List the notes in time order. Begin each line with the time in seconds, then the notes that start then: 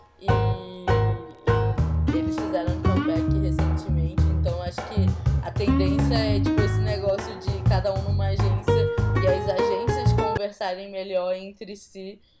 0.28 G#1 A#4 C5 F#5, cajon bass, cajon slap
0.88 G#1 A#4 C5 F#5, cajon bass, cajon slap
1.47 G#1 A#4 C5 F#5, cajon bass, cajon slap
1.78 D#2, cajon bass
1.96 cajon slap
2.08 D#4, cajon bass
2.26 muted fingered electric bass stroke, cajon slap
2.38 cajon slap
2.56 cajon slap
2.67 muted fingered electric bass stroke, cajon bass
2.85 F#2 F#4, cajon bass
2.96 D#4, cajon slap
3.16 cajon bass
3.27 C#2, cajon slap
3.45 cajon slap
3.58 D#2, cajon slap
3.76 cajon slap
3.88 D2
4.06 cajon slap
4.18 D#2, cajon bass
4.36 cajon slap
4.48 cajon bass
4.65 muted fingered electric bass stroke, cajon slap
4.78 cajon slap
4.96 F#2, cajon slap
5.08 cajon bass
5.26 C#2, cajon bass
5.38 cajon slap
5.56 cajon bass
5.67 D#2 C#4, cajon slap
5.86 cajon bass
5.98 C#2, cajon slap
6.16 cajon bass, cajon slap
6.28 G1
6.46 D#4, cajon slap
6.58 G#1 F#4, cajon bass
6.76 cajon slap
6.88 cajon bass
7.05 muted fingered electric bass stroke, cajon slap
7.18 cajon slap
7.36 cajon slap
7.47 muted fingered electric bass stroke, cajon bass
7.66 A#1, cajon bass
7.78 cajon slap
7.96 cajon bass
8.08 F#1, cajon slap
8.26 cajon slap
8.38 G#1, cajon slap
8.57 cajon slap
8.68 G1 A#4
8.86 cajon slap
8.98 G#1, cajon bass
9.16 F#4, cajon slap
9.27 G#4, cajon bass
9.46 muted fingered electric bass stroke, cajon slap
9.59 A#4, cajon slap
9.76 cajon slap
9.87 G#4, muted fingered electric bass stroke, cajon bass
10.06 A#1, cajon bass
10.18 A4, cajon slap